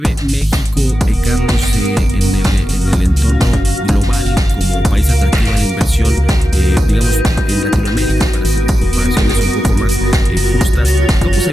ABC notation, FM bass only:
X:1
M:4/4
L:1/16
Q:1/4=125
K:F#
V:1 name="FM bass" clef=bass
G,,,3 G,,,3 G,,,3 D,,,3 F,,,3 z | F,,,3 F,,,3 F,,,3 C,,3 F,,,3 z | F,,,3 F,,,3 F,,,3 C,,3 F,,,3 z | C,,3 C,,3 C,,3 G,,,3 G,,, z3 |
G,,,3 G,,,3 G,,,3 D,,,3 F,,,3 z | F,,,3 F,,,3 F,,,3 C,,3 F,,,3 z |]